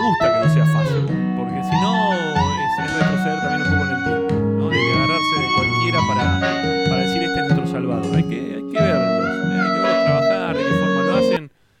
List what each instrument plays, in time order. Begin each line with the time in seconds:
Already playing: steel-string acoustic guitar G#2 F4 G#4
0.00 harmonica A5
0.20 steel-string acoustic guitar F4, harmonica E5
0.42 steel-string acoustic guitar D#3, harmonica C#5, kick
0.64 harmonica C#5
0.84 steel-string acoustic guitar C#3
1.07 steel-string acoustic guitar B2 F#3 B3 D#4 F#4, kick
1.49 steel-string acoustic guitar F#4
1.71 steel-string acoustic guitar F#3, harmonica B5, kick
1.93 harmonica A5
2.13 harmonica F#5
2.36 steel-string acoustic guitar F#2, harmonica B5, kick
2.58 harmonica A5
2.78 steel-string acoustic guitar C#4, harmonica F#5
2.88 steel-string acoustic guitar D#4
3.01 steel-string acoustic guitar F#3 F#4, harmonica C#5 D#5 F#5, kick
3.42 steel-string acoustic guitar B3
3.65 steel-string acoustic guitar F#2 C#4, kick
4.06 steel-string acoustic guitar A#4
4.29 steel-string acoustic guitar G#2, kick
4.71 steel-string acoustic guitar A#2, harmonica C#6
4.94 steel-string acoustic guitar B2 D#4, kick
5.36 steel-string acoustic guitar F#4
5.58 steel-string acoustic guitar A#2, kick
5.99 steel-string acoustic guitar G#2, harmonica B5
6.20 steel-string acoustic guitar F#2 C#4, harmonica F#5, kick
6.42 harmonica C#5 D#5 F#5
6.63 steel-string acoustic guitar A#4
6.86 steel-string acoustic guitar F#3, kick
7.49 steel-string acoustic guitar C#3 F3 C#4 G#4, kick
7.91 steel-string acoustic guitar F#4
8.03 steel-string acoustic guitar G#4
8.14 steel-string acoustic guitar F3, kick
8.77 steel-string acoustic guitar F#2 F#3 A#3, harmonica E5
8.81 steel-string acoustic guitar C#4 A#4
9.19 steel-string acoustic guitar A#4, harmonica F#5
9.43 steel-string acoustic guitar F#3
9.65 harmonica E5
9.84 harmonica B4 C#5 E5
10.06 steel-string acoustic guitar C#3
10.21 harmonica E5
10.47 steel-string acoustic guitar C#4
10.52 harmonica C#5
10.70 steel-string acoustic guitar F#3 A#4
11.12 steel-string acoustic guitar A#3, harmonica C5